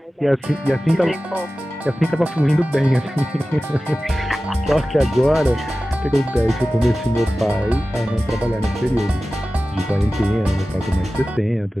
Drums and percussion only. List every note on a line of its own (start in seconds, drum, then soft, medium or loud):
0.43 maracas medium
0.56 maracas soft
0.66 low agogo medium
0.66 maracas medium
0.89 maracas medium
1.02 low agogo medium
1.02 maracas soft
1.13 maracas medium
1.24 maracas soft
1.36 low agogo medium
1.36 maracas medium
1.49 maracas soft
1.59 maracas medium
1.71 low agogo medium
1.82 maracas medium
2.04 low agogo medium
2.04 maracas medium
2.16 maracas soft
2.26 maracas medium
2.38 maracas soft
2.49 low agogo medium
2.49 maracas medium
2.72 maracas medium
2.84 low agogo medium
2.84 maracas soft
2.94 maracas medium
3.06 maracas soft
3.18 low agogo medium
3.18 maracas medium
3.29 maracas soft
3.40 maracas medium
3.51 low agogo medium
3.62 maracas medium
3.86 low agogo medium
3.86 maracas medium
3.99 maracas soft
4.09 kick medium
4.09 crash medium
4.09 maracas medium
4.31 snare medium
4.31 low agogo medium
4.31 maracas medium
4.54 kick medium
4.54 maracas medium
4.66 snare medium
4.66 low agogo medium
4.66 maracas soft
4.77 maracas medium
4.90 maracas soft
5.00 kick medium
5.00 snare medium
5.00 low agogo medium
5.00 maracas medium
5.12 snare medium
5.23 maracas medium
5.34 snare medium
5.34 low agogo medium
5.45 kick medium
5.45 maracas medium
5.57 snare medium
5.68 snare medium
5.68 low agogo medium
5.68 maracas medium
5.91 kick medium
5.91 maracas medium
6.13 snare medium
6.13 low agogo medium
6.13 maracas medium
6.36 kick medium
6.36 maracas medium
6.48 snare medium
6.48 low agogo medium
6.48 maracas soft
6.60 maracas medium
6.71 maracas soft
6.82 kick medium
6.82 snare medium
6.82 low agogo medium
6.82 maracas medium
6.93 snare medium
7.04 maracas medium
7.15 snare medium
7.15 low agogo medium
7.26 kick medium
7.26 maracas medium
7.38 snare medium
7.50 low agogo medium
7.50 maracas medium
7.72 kick medium
7.72 maracas medium
7.94 snare medium
7.94 low agogo medium
7.94 maracas medium
8.18 kick medium
8.18 maracas medium
8.29 snare medium
8.29 low agogo medium
8.29 maracas soft
8.41 maracas medium
8.53 maracas soft
8.62 kick medium
8.62 snare medium
8.62 low agogo medium
8.62 maracas medium
8.74 snare medium
8.86 maracas medium
8.97 snare medium
8.97 low agogo medium
9.09 kick medium
9.09 maracas medium
9.21 snare medium
9.31 snare medium
9.31 low agogo medium
9.31 maracas medium
9.55 kick medium
9.55 maracas medium
9.68 maracas soft
9.77 snare medium
9.77 low agogo medium
9.77 maracas medium
9.91 maracas soft
10.01 kick medium
10.01 maracas medium
10.12 snare medium
10.12 low agogo medium
10.12 maracas soft
10.24 maracas medium
10.46 kick medium
10.46 snare medium
10.46 low agogo medium
10.46 maracas medium
10.58 snare medium
10.70 maracas medium
10.81 snare medium
10.81 low agogo medium
10.81 maracas soft
10.92 kick medium
10.92 maracas medium
11.03 snare medium
11.15 low agogo medium
11.15 maracas medium
11.27 maracas soft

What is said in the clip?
e assim, e assim tava, e assim tava fluindo bem, assim. Só que agora, o que acontece? Eu comecei meu pai a não trabalhar nesse período de quarentena, meu pai tem mais de 60.